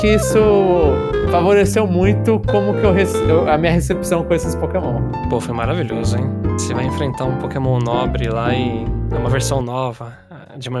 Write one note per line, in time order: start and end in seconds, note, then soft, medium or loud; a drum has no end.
0.00 0.42 C2 medium
0.00 0.11 D#5 loud
0.09 0.24 E5 loud
0.22 0.39 C5 loud
0.30 0.81 D3 medium
0.30 0.81 G3 medium
0.30 0.81 C4 medium
0.30 0.81 F4 medium
0.30 0.81 A#4 medium
0.37 0.52 A4 medium
0.42 0.82 D2 loud
0.50 0.77 F4 medium
0.75 0.90 G4 medium
0.82 0.98 E2 medium
0.82 1.45 D3 medium
0.82 1.45 G3 medium
0.82 1.45 C4 medium
0.82 1.45 F4 medium
0.82 1.45 A#4 medium
0.89 1.12 A4 medium
0.96 1.08 C2 medium
1.09 1.22 A1 medium
1.09 1.24 G#4 loud
1.23 1.62 F2 medium
1.23 1.47 E3 medium
1.23 1.48 A3 medium
1.23 1.47 D4 medium
1.23 1.48 G4 medium
1.23 1.47 C5 medium
1.27 1.42 G4 medium
1.63 2.02 G2 loud
2.03 2.42 G#2 medium
2.03 2.28 E3 medium
2.03 2.28 A3 medium
2.03 2.28 D4 medium
2.03 2.28 G4 medium
2.03 2.28 C5 medium
2.43 2.82 A2 medium
2.48 2.75 C5 medium
2.71 3.21 E3 medium
2.71 3.21 A3 medium
2.71 3.21 D4 medium
2.71 3.21 G4 medium
2.71 2.91 A#4 loud
2.71 3.21 C5 medium
2.84 3.23 F2 loud
2.89 3.13 A4 medium
3.14 3.56 A4 loud
3.23 3.37 G2 medium
3.23 3.64 D3 medium
3.23 3.64 G3 medium
3.23 3.64 A#3 medium
3.23 3.64 C4 medium
3.23 3.64 F4 medium
3.37 3.50 F2 medium
3.50 3.62 E2 medium
3.63 3.88 C2 medium
3.90 4.41 G3 medium
3.90 4.41 C4 medium
3.90 4.42 F4 medium
3.90 3.93 C5 medium
3.90 muted upright bass stroke soft
3.95 4.30 C5 medium
4.03 4.42 D2 medium
4.32 4.81 B4 medium
4.43 4.82 E2 medium
4.43 5.06 B3 medium
4.43 5.06 E4 medium
4.43 4.82 F4 medium
4.43 5.06 A4 medium
4.83 4.97 C2 medium
4.83 5.45 D3 medium
4.83 5.45 G3 medium
4.83 5.46 C4 medium
4.83 5.45 F4 medium
4.97 5.09 B1 medium
5.10 5.23 G1 medium
5.10 5.49 A5 loud
5.23 5.63 E2 loud
5.55 6.03 G5 medium
5.64 5.89 A2 loud
5.91 6.42 E3 medium
5.91 6.42 A3 medium
5.91 6.42 D4 medium
5.91 6.42 G4 medium
5.91 muted upright bass stroke soft
6.04 6.43 G2 medium
6.44 6.83 F#2 medium
6.44 6.68 F3 medium
6.44 6.68 A#3 medium
6.44 6.68 D#4 medium
6.44 6.69 G#4 medium
6.49 6.73 C6 medium
6.71 7.06 E3 medium
6.71 7.06 A3 medium
6.71 7.06 D4 medium
6.71 7.06 G4 medium
6.75 6.86 A#5 loud
6.84 7.09 F2 medium
6.84 7.12 B5 loud
7.11 7.26 A5 loud
7.11 muted upright bass stroke soft
7.24 7.63 E2 medium
7.24 7.48 D3 medium
7.24 7.49 G3 medium
7.24 7.48 C4 medium
7.24 7.49 F4 medium
7.30 7.90 G5 medium
7.64 7.89 B1 medium
7.91 8.04 D3 medium
7.91 8.04 G3 medium
7.91 8.04 C4 medium
7.91 8.04 F4 medium
7.91 8.06 F5 medium
7.91 muted upright bass stroke soft
8.05 8.44 C2 medium
8.05 8.33 E5 medium
8.36 8.47 F5 medium
8.45 8.84 G1 medium
8.45 9.07 F3 medium
8.45 9.07 A#3 medium
8.45 9.07 D#4 medium
8.45 9.07 G4 medium
8.50 9.10 G5 loud
8.86 9.25 A1 medium
9.11 9.61 D4 medium
9.11 9.61 G4 medium
9.11 9.61 A4 medium
9.11 9.61 A#4 medium
9.11 9.27 D5 medium
9.26 9.61 A#1 medium
9.31 9.45 C5 medium